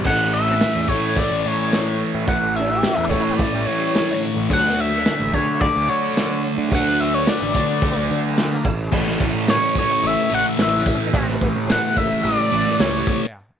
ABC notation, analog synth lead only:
X:1
M:4/4
L:1/16
Q:1/4=108
K:Amix
V:1 name="Analog synth lead"
f2 e4 c2 d2 c4 z2 | f2 e4 c2 d2 c4 z2 | f2 e4 c2 d2 c4 z2 | f2 e c d8 z4 |
z4 c2 c2 e2 f2 e3 z | z4 f2 e2 d4 c3 z |]